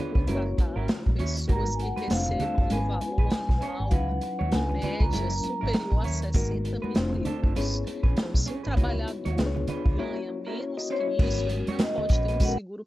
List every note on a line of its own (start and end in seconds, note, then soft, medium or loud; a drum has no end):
0.00 0.17 B3 medium
0.00 0.12 D4 medium
0.00 0.18 D4 medium
0.00 0.13 F4 medium
0.00 0.18 F4 medium
0.00 0.18 G#4 medium
0.00 0.13 B4 medium
0.00 0.18 C#5 medium
0.15 0.26 C#2 medium
0.15 0.26 D4 soft
0.15 0.26 F4 soft
0.15 0.25 B4 soft
0.15 kick medium
0.27 0.54 F#1 loud
0.27 1.04 A#3 medium
0.27 0.45 C#4 medium
0.27 1.05 C#4 medium
0.27 1.05 E4 medium
0.27 0.46 E4 medium
0.27 1.05 F#4 medium
0.27 0.46 A#4 medium
0.27 0.36 B4 medium
0.27 closed hi-hat medium
0.27 muted conga soft
0.27 high conga medium
0.35 1.09 C#5 medium
0.57 muted clean electric guitar stroke soft
0.57 muted fingered electric bass stroke soft
0.57 kick medium
0.57 closed hi-hat medium
0.57 muted conga soft
0.57 high conga soft
0.76 0.87 G#1 medium
0.76 0.87 C#4 soft
0.76 0.86 E4 soft
0.76 0.86 A#4 soft
0.88 snare loud
0.88 closed hi-hat medium
1.06 1.17 A#1 medium
1.06 muted clean electric guitar stroke soft
1.06 kick medium
1.06 high conga medium
1.19 1.45 D#2 medium
1.19 1.37 C#4 medium
1.19 1.36 E4 medium
1.19 1.36 C#5 medium
1.19 closed hi-hat medium
1.19 muted conga soft
1.36 muted clean electric guitar stroke soft
1.36 closed hi-hat medium
1.48 1.91 G#1 medium
1.48 2.09 G#3 medium
1.48 1.57 A#3 soft
1.48 1.66 B3 medium
1.48 2.10 D#4 medium
1.48 1.67 F#4 medium
1.48 2.10 F#4 medium
1.48 1.65 A#4 medium
1.48 2.10 A#4 medium
1.48 1.73 A#5 medium
1.48 kick loud
1.48 closed hi-hat medium
1.48 low conga medium
1.55 2.13 B3 medium
1.67 muted clean electric guitar stroke soft
1.67 high conga medium
1.75 1.80 G#5 medium
1.79 2.12 F#5 medium
1.79 muted clean electric guitar stroke soft
1.79 closed hi-hat medium
1.96 2.08 B3 soft
1.96 2.08 F#4 soft
1.96 2.07 B4 medium
1.96 closed hi-hat soft
1.96 high conga medium
2.08 2.36 F1 medium
2.08 2.60 A3 medium
2.08 2.60 C4 medium
2.08 2.60 D4 medium
2.08 2.61 F4 medium
2.08 2.61 C5 medium
2.08 muted clean electric guitar stroke soft
2.08 snare medium
2.08 closed hi-hat medium
2.08 muted conga soft
2.08 high conga medium
2.12 2.68 F5 medium
2.26 muted clean electric guitar stroke soft
2.26 low conga medium
2.40 2.54 D4 medium
2.40 2.55 F4 medium
2.40 2.55 A4 medium
2.40 muted fingered electric bass stroke soft
2.40 closed hi-hat medium
2.40 low conga medium
2.58 2.69 G1 medium
2.58 2.69 D4 soft
2.58 2.69 F4 soft
2.58 2.68 A4 medium
2.58 kick medium
2.70 2.97 G#1 medium
2.70 3.48 G#3 medium
2.70 3.48 B3 medium
2.70 2.88 C#4 medium
2.70 3.48 C#4 medium
2.70 3.48 E4 medium
2.70 2.89 G#4 medium
2.70 2.79 A#4 medium
2.70 2.89 B4 medium
2.70 3.32 G#5 medium
2.70 closed hi-hat medium
2.70 muted conga soft
2.70 high conga medium
2.78 3.52 B4 medium
3.01 muted clean electric guitar stroke soft
3.01 closed hi-hat medium
3.01 muted conga soft
3.01 high conga soft
3.18 3.29 A#1 medium
3.18 3.30 C#4 soft
3.18 3.30 G#4 soft
3.18 3.29 B4 soft
3.18 kick medium
3.30 3.89 G#5 medium
3.30 muted clean electric guitar stroke soft
3.30 muted fingered electric bass stroke soft
3.30 snare loud
3.30 closed hi-hat medium
3.30 muted conga soft
3.49 3.60 B1 medium
3.49 muted clean electric guitar stroke soft
3.49 kick medium
3.49 snare soft
3.49 high conga medium
3.61 3.79 C#4 medium
3.61 3.79 G#4 medium
3.61 3.79 C#5 medium
3.61 closed hi-hat medium
3.61 muted conga soft
3.79 3.90 G#1 medium
3.79 muted clean electric guitar stroke soft
3.88 4.52 F#3 medium
3.88 4.52 C#4 medium
3.88 4.52 D#4 medium
3.88 4.52 E4 medium
3.88 4.10 E4 medium
3.88 3.93 F5 medium
3.88 kick loud
3.88 closed hi-hat medium
3.92 4.18 C#2 medium
3.92 4.10 F#4 medium
3.92 4.53 B4 medium
3.92 4.08 B4 medium
3.92 4.55 F#5 medium
3.92 muted conga soft
3.92 low conga medium
4.09 muted clean electric guitar stroke soft
4.09 high conga medium
4.21 muted clean electric guitar stroke soft
4.21 closed hi-hat medium
4.21 muted conga soft
4.39 4.51 D#2 medium
4.39 4.50 E4 soft
4.39 4.50 F#4 soft
4.39 4.50 C#5 medium
4.39 high conga medium
4.52 4.79 C#2 medium
4.52 5.03 G#3 medium
4.52 5.03 C#4 medium
4.52 5.03 D4 medium
4.52 5.04 F4 medium
4.52 5.04 B4 medium
4.52 5.02 G#5 medium
4.52 muted clean electric guitar stroke soft
4.52 snare medium
4.52 closed hi-hat medium
4.52 muted conga soft
4.52 high conga medium
4.69 muted clean electric guitar stroke soft
4.69 low conga medium
4.82 4.96 D4 medium
4.82 4.97 F4 medium
4.82 4.97 B4 medium
4.82 muted fingered electric bass stroke soft
4.82 closed hi-hat medium
4.82 low conga medium
5.00 5.12 C#2 medium
5.00 5.11 D4 soft
5.00 5.11 F4 soft
5.00 5.10 B4 soft
5.00 6.01 A#5 medium
5.00 kick medium
5.12 5.40 F#1 medium
5.12 5.90 F#3 medium
5.12 5.90 A#3 medium
5.12 5.31 C#4 medium
5.12 5.90 C#4 medium
5.12 5.90 E4 medium
5.12 5.31 E4 medium
5.12 5.21 G#4 medium
5.12 5.32 A#4 medium
5.12 closed hi-hat medium
5.12 muted conga soft
5.12 high conga medium
5.20 5.94 A#4 medium
5.43 muted clean electric guitar stroke soft
5.43 muted fingered electric bass stroke soft
5.43 closed hi-hat medium
5.43 muted conga soft
5.43 high conga soft
5.61 5.73 G#1 medium
5.61 5.72 C#4 soft
5.61 5.72 E4 soft
5.61 5.71 A#4 medium
5.73 muted clean electric guitar stroke soft
5.73 snare medium
5.73 closed hi-hat medium
5.91 6.03 A#1 medium
5.91 muted clean electric guitar stroke soft
5.91 kick medium
5.91 high conga medium
6.04 6.37 D#2 medium
6.04 6.22 C#4 medium
6.04 6.21 E4 medium
6.04 6.21 C#5 medium
6.04 closed hi-hat medium
6.04 muted conga soft
6.21 muted clean electric guitar stroke soft
6.21 closed hi-hat medium
6.34 6.76 G#1 medium
6.34 6.95 G#3 medium
6.34 6.42 A#3 medium
6.34 6.52 B3 medium
6.34 6.96 D#4 medium
6.34 6.51 F#4 medium
6.34 6.96 F#4 medium
6.34 6.51 A#4 medium
6.34 6.96 A#4 medium
6.34 kick loud
6.34 closed hi-hat medium
6.34 muted conga soft
6.34 low conga medium
6.42 6.99 B3 medium
6.52 muted clean electric guitar stroke soft
6.52 high conga medium
6.64 muted clean electric guitar stroke soft
6.64 closed hi-hat medium
6.64 muted conga soft
6.82 6.93 B3 soft
6.82 6.93 F#4 soft
6.82 6.92 B4 medium
6.82 high conga medium
6.94 7.22 F1 medium
6.94 7.45 A3 medium
6.94 7.46 C4 medium
6.94 7.46 D4 medium
6.94 7.46 F4 medium
6.94 7.46 C5 medium
6.94 muted clean electric guitar stroke soft
6.94 snare medium
6.94 closed hi-hat medium
6.94 muted conga soft
6.94 high conga medium
7.13 muted clean electric guitar stroke soft
7.13 low conga medium
7.25 7.39 D4 medium
7.25 7.40 F4 medium
7.25 7.40 A4 medium
7.25 muted fingered electric bass stroke soft
7.25 closed hi-hat medium
7.25 muted conga soft
7.25 low conga medium
7.43 7.55 G1 medium
7.43 7.54 D4 soft
7.43 7.53 F4 soft
7.43 7.53 A4 soft
7.43 kick medium
7.55 7.83 G#1 medium
7.55 8.33 B3 medium
7.55 7.73 C#4 medium
7.55 8.33 C#4 medium
7.55 8.34 E4 medium
7.55 7.74 G#4 medium
7.55 8.34 G#4 medium
7.55 7.74 B4 medium
7.55 8.34 C#5 medium
7.55 closed hi-hat medium
7.55 high conga medium
7.86 muted clean electric guitar stroke soft
7.86 closed hi-hat medium
7.86 muted conga soft
7.86 high conga soft
8.03 8.15 A#1 medium
8.03 8.15 C#4 soft
8.03 8.14 G#4 soft
8.03 8.14 B4 soft
8.03 kick medium
8.17 muted clean electric guitar stroke soft
8.17 snare loud
8.17 closed hi-hat medium
8.17 muted conga soft
8.34 8.45 B1 medium
8.34 muted clean electric guitar stroke soft
8.34 kick medium
8.34 high conga medium
8.46 8.60 C#4 medium
8.46 8.61 G#4 medium
8.46 8.61 C#5 medium
8.46 closed hi-hat medium
8.46 muted conga soft
8.64 8.76 G#1 medium
8.64 8.75 C#4 soft
8.64 8.74 G#4 soft
8.64 8.74 B4 soft
8.76 9.03 C#2 medium
8.76 9.37 B3 medium
8.76 9.37 D#4 medium
8.76 8.94 E4 medium
8.76 9.37 E4 medium
8.76 8.94 F#4 medium
8.76 9.38 F#4 medium
8.76 8.93 B4 medium
8.76 9.38 C#5 medium
8.76 kick loud
8.76 closed hi-hat medium
8.76 muted conga soft
8.76 low conga medium
8.94 muted clean electric guitar stroke soft
8.94 high conga medium
9.07 muted clean electric guitar stroke soft
9.07 closed hi-hat medium
9.25 9.36 D#2 medium
9.25 9.36 E4 soft
9.25 9.36 F#4 soft
9.25 9.35 C#5 soft
9.25 closed hi-hat soft
9.25 high conga medium
9.37 9.64 C#2 medium
9.37 9.88 B3 medium
9.37 9.89 D4 medium
9.37 9.89 F4 medium
9.37 9.89 G#4 medium
9.37 9.46 B4 medium
9.37 muted clean electric guitar stroke soft
9.37 snare medium
9.37 closed hi-hat medium
9.37 muted conga soft
9.37 high conga medium
9.46 9.92 C#5 medium
9.55 muted clean electric guitar stroke soft
9.55 low conga medium
9.67 9.82 D4 soft
9.67 9.82 F4 medium
9.67 9.83 B4 medium
9.67 muted fingered electric bass stroke soft
9.67 closed hi-hat medium
9.67 muted conga soft
9.67 low conga medium
9.84 9.97 C#2 medium
9.84 9.96 D4 soft
9.84 9.96 F4 soft
9.84 9.95 B4 soft
9.84 kick medium
9.98 10.75 A#3 medium
9.98 10.16 C#4 medium
9.98 10.75 C#4 medium
9.98 10.59 E4 medium
9.98 10.16 E4 medium
9.98 10.59 F#4 medium
9.98 10.17 A#4 medium
9.98 10.58 C#5 medium
10.28 muted clean electric guitar stroke soft
10.47 10.57 C#4 soft
10.47 10.57 E4 soft
10.47 10.56 A#4 soft
10.60 10.76 E4 soft
10.60 10.76 C#5 medium
10.60 muted clean electric guitar stroke soft
10.77 11.05 F#4 medium
10.77 11.06 D#5 medium
10.77 muted clean electric guitar stroke soft
10.90 11.11 C#4 medium
10.90 11.08 E4 medium
10.90 11.46 C#5 loud
10.90 11.08 C#5 medium
11.07 11.36 E4 soft
11.07 11.35 C#5 medium
11.07 muted clean electric guitar stroke soft
11.19 11.61 G#1 medium
11.19 11.96 G#3 medium
11.19 11.96 B3 medium
11.19 11.96 C#4 medium
11.19 11.38 C#4 medium
11.19 11.97 F#4 medium
11.19 11.38 F#4 medium
11.19 11.97 A#4 medium
11.19 11.38 B4 medium
11.19 kick loud
11.19 crash loud
11.19 low conga medium
11.38 muted clean electric guitar stroke soft
11.38 high conga medium
11.49 muted clean electric guitar stroke soft
11.49 closed hi-hat medium
11.49 muted conga soft
11.67 11.79 C#4 soft
11.67 11.79 F#4 medium
11.67 11.78 C#5 medium
11.67 closed hi-hat medium
11.67 high conga medium
11.79 12.43 D#5 medium
11.79 muted clean electric guitar stroke soft
11.79 snare medium
11.79 clap medium
11.79 closed hi-hat medium
11.79 muted conga soft
11.79 high conga medium
11.98 muted clean electric guitar stroke soft
11.98 low conga medium
12.09 12.59 A#1 medium
12.09 12.25 C#4 medium
12.09 12.25 F#4 medium
12.09 12.25 B4 medium
12.09 kick loud
12.09 closed hi-hat medium
12.09 muted conga soft
12.28 12.39 C#4 soft
12.28 12.39 F#4 medium
12.28 12.38 B4 medium
12.28 closed hi-hat medium
12.40 12.59 G#3 medium
12.40 12.59 B3 medium
12.40 12.58 C#4 medium
12.40 12.59 C#4 medium
12.40 12.59 F#4 medium
12.40 12.49 A4 medium
12.40 12.59 B4 medium
12.40 kick medium
12.40 closed hi-hat medium
12.40 muted conga soft
12.40 high conga medium
12.45 12.59 A#4 medium
12.45 12.59 F#5 loud